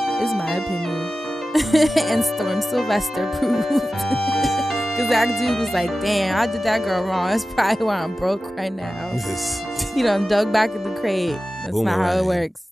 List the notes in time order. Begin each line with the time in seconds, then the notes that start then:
Already playing: A#2 D4 F4 A#4 G5
0.07 D4 F4 A#4
0.47 D4 F4 A#4 F5
0.85 D4 F4 A#4 D#5
1.24 D4 F4 A#4
1.41 C5
1.61 A2 D5
2.01 D4 F#4 C5
2.39 D4 F#4 C5
2.76 D4 F#4 C5
3.14 D4 F#4 C5 D5
3.53 D4 F#4 C5
3.93 G2 G5
4.32 D4 G4 A#4
4.70 D4 G4 A#4 F5
5.09 D4 G4 A#4
5.46 D#2 D#5
5.67 F5
5.88 D4 G4 A#4 D5
6.08 D#5
6.29 F2 D5
6.71 C4 F4 A4
7.14 C4 F4 A4 C5
7.56 C4 F4 A4
7.98 C4 F4 A4
8.40 C4 F4 A4
8.81 A#1 F5
9.23 D4 F4 A#4
9.64 D4 F4 A#4
10.01 D4 F4 A#4 D#5
10.41 D4 F4 A#4 D5
10.85 D4 F4 A#4
11.27 C2 A5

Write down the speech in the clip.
is my opinion. and Storm Sylvester proved. Because that dude was like, damn, I did that girl wrong. That's probably why I'm broke right now. you know, I'm dug back in the crate. That's not how it works.